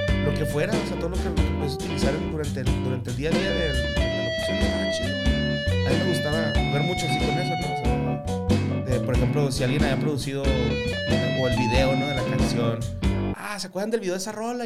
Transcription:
Already playing: D5
0.08 G1 G3 D4 F4 B4, kick, closed hi-hat
0.49 B1, muted clean electric guitar stroke, closed hi-hat
0.72 C2 G3 D4 F4 A#4 B4, snare, closed hi-hat
0.96 A#4
1.14 D2 G4, snare, closed hi-hat
1.26 muted clean electric guitar stroke
1.37 E2 G3 D4 F4 A#4 B4, kick, snare, closed hi-hat
1.60 G4
1.79 F2, snare, closed hi-hat
1.90 G3 D4 F4 B4
2.01 E2 G3 D4 F4 B4, kick, snare, closed hi-hat
2.44 G2, closed hi-hat
2.66 G1 G3 D4 F4 B4, kick, closed hi-hat
3.08 B1, muted clean electric guitar stroke, closed hi-hat
3.30 C2 G3 D4 F4 B4, snare, closed hi-hat
3.35 D5
3.74 D2, closed hi-hat
3.84 muted clean electric guitar stroke
3.96 E2 G3 D4 F4 B4, kick, closed hi-hat
4.01 E5
4.38 F2, closed hi-hat
4.43 E5
4.48 G3 D4 F4 B4
4.60 E2 G3 D4 F4 B4, kick, snare, closed hi-hat
5.02 G2, closed hi-hat
5.07 D5
5.25 D2 D3 A3 C4 F#4, kick, snare, closed hi-hat
5.66 F#2, muted clean electric guitar stroke, closed hi-hat
5.72 B4
5.89 G2 D3 A3 C4 F#4, snare, closed hi-hat
5.94 D5
6.31 A2, closed hi-hat
6.44 muted clean electric guitar stroke
6.55 B2 D3 A3 C4 F#4 F#5, kick, closed hi-hat
6.96 C3, snare, closed hi-hat
7.08 D3 A3 C4 F#4
7.20 B2 D3 A3 C4 F#4, kick, snare, closed hi-hat
7.61 D3 A4, closed hi-hat
7.84 D2 D3 A3 C4 F#4 B4, kick, closed hi-hat
8.06 D5
8.25 F#2 B4, muted clean electric guitar stroke, closed hi-hat
8.48 G2 D3 A3 C4 F#4, snare, closed hi-hat
8.71 D5
8.87 A2 C#5
8.91 D5, closed hi-hat
9.04 muted clean electric guitar stroke
9.14 B2 D3 A3 C4 F#4, kick, snare, closed hi-hat
9.55 C3, snare, closed hi-hat
9.67 D3 A3 C4 F#4
9.78 B2 D3 A3 C4 F#4, kick, snare, closed hi-hat
10.20 D3, closed hi-hat
10.44 D2 D3 A3 C4 F#4 A4, kick, closed hi-hat
10.70 B4
10.85 F#2, muted clean electric guitar stroke, closed hi-hat
10.93 D5
11.07 G2 D3 A3 C4 F#4, snare, closed hi-hat
11.13 E5
11.51 A2, closed hi-hat
11.57 A5, muted clean electric guitar stroke
11.73 B2 D3 A3 C4 F#4, kick, snare, closed hi-hat
11.78 F#5
12.16 C3 C5, snare, closed hi-hat
12.26 D3 A3 C4 F#4
12.38 B2 D3 A3 C4 F#4, kick, snare, closed hi-hat
12.42 D5
12.58 C#5
12.62 D5
12.80 F#1, closed hi-hat
13.02 G1 G3 D4 F4 B4, kick, closed hi-hat

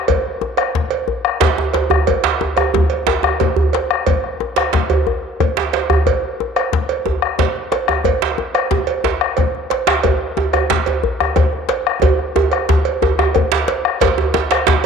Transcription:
0.08 bombo low, cowbell, djembe bass
0.41 djembe slap, djembe tone
0.57 bombo rim, cowbell
0.75 bombo low, djembe slap
0.91 cowbell
1.08 djembe bass
1.25 bombo rim
1.40 bombo low, cowbell, djembe slap, djembe tone
1.58 djembe slap, djembe tone
1.74 cowbell, djembe slap, djembe tone
1.90 bombo rim, djembe bass
2.07 bombo low, cowbell, djembe bass
2.24 djembe slap
2.41 djembe slap, djembe tone
2.57 bombo rim, cowbell, djembe tone
2.74 bombo low, djembe slap, djembe bass
2.90 cowbell
3.07 djembe slap, djembe bass
3.23 bombo rim, djembe tone
3.40 bombo low, cowbell, djembe slap, djembe tone
3.56 djembe slap, djembe bass
3.73 bombo rim, cowbell, djembe slap
3.91 bombo rim
4.07 bombo low, cowbell, djembe slap, djembe bass
4.24 bombo rim
4.40 djembe tone
4.56 bombo rim, cowbell, djembe slap
4.73 bombo low, djembe slap
4.90 bombo rim, cowbell, djembe bass
5.07 bombo rim, djembe bass
5.40 bombo low, cowbell, djembe slap, djembe tone
5.57 bombo rim, djembe slap
5.73 bombo rim, cowbell, djembe slap
5.90 bombo rim, djembe bass
6.06 bombo low, cowbell, djembe bass
6.40 djembe tone
6.56 bombo rim, cowbell
6.73 bombo low, djembe slap
6.89 cowbell
7.05 djembe tone, djembe bass
7.22 bombo rim
7.39 bombo low, cowbell, djembe slap, djembe tone
7.56 djembe slap
7.72 bombo rim, cowbell, djembe slap
7.88 bombo rim, djembe tone
8.04 bombo low, cowbell, djembe bass
8.22 djembe slap
8.38 djembe slap, djembe tone
8.55 bombo rim, cowbell
8.71 bombo low, djembe slap, djembe tone
8.87 cowbell
9.04 djembe slap, djembe bass
9.21 bombo rim
9.37 bombo low, cowbell, djembe slap, djembe tone
9.55 djembe slap
9.70 bombo rim, cowbell, djembe slap
9.87 bombo rim, djembe slap
10.03 bombo low, cowbell, djembe tone, djembe bass
10.37 djembe slap, djembe tone
10.53 bombo rim, cowbell, djembe tone
10.70 bombo low, djembe slap
10.86 cowbell, djembe tone
11.04 djembe bass
11.20 bombo rim, djembe tone
11.36 bombo low, cowbell, djembe slap, djembe tone
11.53 djembe slap
11.69 bombo rim, cowbell, djembe slap
11.87 bombo rim
12.02 bombo low, cowbell, djembe slap, djembe tone, djembe bass
12.19 bombo rim
12.36 djembe tone
12.52 bombo rim, cowbell
12.69 bombo low, djembe slap, djembe tone
12.85 cowbell
13.02 bombo rim, djembe tone, djembe bass
13.19 bombo rim, djembe tone
13.35 bombo low, cowbell, djembe slap, djembe tone
13.52 djembe slap
13.68 cowbell, djembe slap
13.85 bombo rim
14.01 bombo low, cowbell, djembe slap, djembe bass, shekere
14.18 djembe tone
14.34 djembe slap, djembe tone
14.51 bombo rim, cowbell, djembe slap, shekere
14.67 bombo low, djembe slap

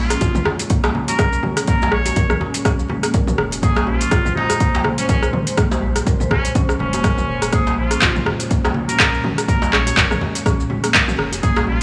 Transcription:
Already playing: A#1 A#2 G#3 C#4 F4
0.10 C#4, cross-stick, closed hi-hat, muted conga, shaker
0.21 F1 F4, kick, closed hi-hat, djembe tone, djembe bass, shaker
0.35 G#3, mid tom, low conga, shaker
0.45 cross-stick, djembe slap, djembe tone, djembe bass
0.59 closed hi-hat, muted conga, shaker
0.70 A#3, kick, closed hi-hat, shaker
0.83 F3, cross-stick, djembe slap, djembe tone, high conga, shaker
0.95 muted conga, low conga
1.08 C#4 A#4, closed hi-hat, djembe tone, high conga, shaker
1.19 A#4, kick, cross-stick, closed hi-hat, high conga, shaker
1.33 G#3, muted conga, shaker
1.43 mid tom, djembe tone, low conga
1.57 cross-stick, closed hi-hat, shaker
1.68 A#3 A#4, kick, closed hi-hat, muted conga, djembe tone, shaker
1.82 F3, djembe slap, high conga, shaker
1.92 A#1 G#3 C#5, cross-stick
2.06 closed hi-hat, muted conga, djembe tone, shaker
2.16 F1 A#4, kick, closed hi-hat, djembe bass, shaker
2.30 G#3, cross-stick, mid tom, djembe tone, shaker
2.41 djembe slap, djembe bass
2.54 closed hi-hat, muted conga, shaker
2.65 C#4, kick, cross-stick, closed hi-hat, mid tom, djembe tone, shaker
2.79 F3, shaker
2.89 G#3, muted conga, djembe tone, high conga, low conga
3.03 A#3, cross-stick, closed hi-hat, shaker
3.14 A#4, kick, closed hi-hat, high conga, shaker
3.27 mid tom, muted conga, djembe tone, shaker
3.38 F1, cross-stick
3.51 closed hi-hat, djembe tone, shaker
3.62 A#3 G#4 C5, kick, closed hi-hat, muted conga, shaker
3.75 cross-stick, djembe slap, high conga, shaker
3.87 A#1 F3 F4, djembe tone
4.01 C#4, closed hi-hat, muted conga, shaker
4.11 F1 F4, kick, cross-stick, closed hi-hat, djembe tone, djembe bass, shaker
4.25 G#3, mid tom, low conga, shaker
4.35 D#4, djembe slap, djembe bass
4.50 cross-stick, closed hi-hat, muted conga, djembe tone, shaker
4.60 A#3, kick, closed hi-hat, shaker
4.74 F3, djembe slap, high conga, djembe tone, shaker
4.84 cross-stick, muted conga, low conga
4.98 C#4, closed hi-hat, high conga, shaker
5.08 C#4 A#4, kick, closed hi-hat, high conga, djembe tone, shaker
5.22 G#3, cross-stick, muted conga, shaker
5.33 mid tom, djembe tone, low conga
5.47 closed hi-hat, shaker
5.58 A#3, kick, cross-stick, closed hi-hat, muted conga, shaker
5.71 F3, djembe slap, high conga, djembe tone, shaker
5.82 A#1 G#3
5.95 cross-stick, closed hi-hat, muted conga, djembe tone, shaker
6.07 F1 A#4, kick, closed hi-hat, djembe bass, shaker
6.20 G#3, mid tom, low conga, shaker
6.31 C#4, kick, cross-stick, djembe slap, djembe tone, djembe bass
6.45 closed hi-hat, muted conga, shaker
6.55 C#4, kick, closed hi-hat, mid tom, djembe tone, shaker
6.69 F3, cross-stick, shaker
6.79 F1 G#3 C#4, muted conga, high conga, low conga
6.93 A#3, closed hi-hat, djembe tone, shaker
7.04 A#4, kick, cross-stick, closed hi-hat, high conga, shaker
7.18 mid tom, muted conga, djembe tone, shaker
7.29 F1
7.42 F1, cross-stick, closed hi-hat, shaker
7.52 A#3 C#4 G#4, kick, cross-stick, closed hi-hat, muted conga, shaker
7.67 djembe slap, high conga, djembe tone, shaker
7.77 A#1 F3 F4
7.91 C#4, cross-stick, closed hi-hat, muted conga, shaker
8.02 F1 F4, kick, clap, closed hi-hat, djembe tone, djembe bass, shaker
8.15 G#3, mid tom, low conga, shaker
8.26 cross-stick, djembe slap, djembe tone, djembe bass
8.40 closed hi-hat, muted conga, shaker
8.51 A#3, kick, closed hi-hat, shaker
8.64 F3, cross-stick, djembe slap, high conga, djembe tone, shaker
8.74 muted conga, low conga
8.88 C#4 A#4, closed hi-hat, high conga, djembe tone, shaker
9.00 A#4, kick, cross-stick, clap, closed hi-hat, high conga, shaker
9.13 G#3, muted conga, shaker
9.24 mid tom, djembe tone, low conga
9.38 cross-stick, closed hi-hat, shaker
9.48 A#3 A#4, kick, closed hi-hat, muted conga, djembe tone, shaker
9.62 F3, djembe slap, high conga, shaker
9.72 A#1 G#3 C#5, cross-stick, clap
9.86 closed hi-hat, muted conga, djembe tone, shaker
9.97 F1 A#4, kick, clap, closed hi-hat, djembe bass, shaker
10.11 G#3, cross-stick, mid tom, djembe tone, shaker
10.21 djembe slap, djembe bass
10.35 closed hi-hat, muted conga, shaker
10.46 C#4, kick, cross-stick, closed hi-hat, mid tom, djembe tone, shaker
10.60 F3, shaker
10.70 G#3, muted conga, high conga, djembe tone, low conga
10.84 A#3, cross-stick, closed hi-hat, shaker
10.94 A#4, kick, clap, closed hi-hat, high conga, shaker
11.08 mid tom, muted conga, djembe tone, shaker
11.19 F1, cross-stick
11.32 closed hi-hat, djembe tone, shaker
11.43 A#3 G#4 C5, kick, closed hi-hat, muted conga, shaker
11.56 cross-stick, djembe slap, high conga, shaker
11.67 A#1 F3 F4, djembe tone

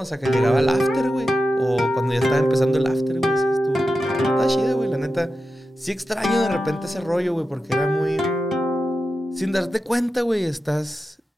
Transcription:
Already playing: F3 A#4 D5
0.25 C3
0.33 C5
0.80 A#4
1.28 G4
1.78 A#4
2.21 C3 C5
3.23 G4
3.75 F4
3.88 F4
3.95 F4
4.00 F4 D5
4.04 A#4 C5
4.09 F4 G4
4.15 F4
4.19 C3 D4
4.25 C4
6.24 G3 G4
6.51 D4
7.72 G4
8.19 F4
8.24 F3
8.51 C4

